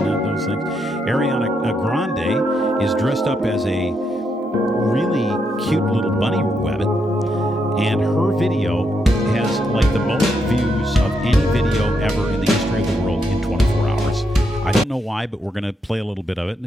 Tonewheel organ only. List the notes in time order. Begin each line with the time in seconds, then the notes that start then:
0.00 F#3 A#3 C#4 F#4 F5
0.75 G#4
1.11 C#4 F#4 A#4
1.87 C#5
2.27 A3 C4 D#4 A4 C5
3.39 A3 C4 F4
4.52 G#3 C#4 F#4 C5
5.30 G#4
5.67 F#3 A#3 C#4 F#4 A#4
6.79 F3 G#3 C#4 F4 G#4
7.92 D#3 G#3 C4 D#4 F#4
9.05 C#3 G#3 C#4 F4 G#4 C5
9.46 A#4
9.56 G#4
9.64 F#4
9.74 G#4
9.81 A#4
10.18 D#3 F3 B3 D#4 F4 B4
10.95 D#5
11.33 D#3 G#3 A#3 A#4 C#5
12.47 E3 A#3 C#4 E4
13.60 G#3 C#4 F4 F#4
14.37 G#4
14.74 F#3 A#3 C4 D#4 F#4 C5